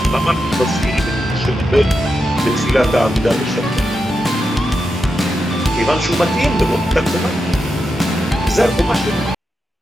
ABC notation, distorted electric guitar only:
X:1
M:4/4
L:1/8
Q:"Swing" 1/4=128
K:Am
V:1 name="Distorted electric guitar" clef=bass
[A,,E,] [A,,E,] [A,,^F,] [A,,F,] [A,,E,] [A,,E,] [A,,F,] [A,,F,] | [D,A,] [D,A,] [D,B,] [D,B,] [D,A,] [D,A,] [D,B,] [D,B,] | [D,A,] [D,A,] [D,B,] [D,B,] [D,A,] [D,A,] [D,B,] [D,B,] | [A,,E,] [A,,E,] [A,,^F,] [A,,F,] [A,,E,] [A,,E,] [A,,F,] [A,,F,] |
[A,,E,] [A,,E,] [A,,^F,] [A,,F,] [A,,E,] [A,,E,] [A,,F,] [A,,F,] |]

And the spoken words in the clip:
למה אנחנו מזכירים את משה רבנו בתפילת העמידה בשבת? כיוון שהוא מתאים לאותה קומה. זה הקומה שלו.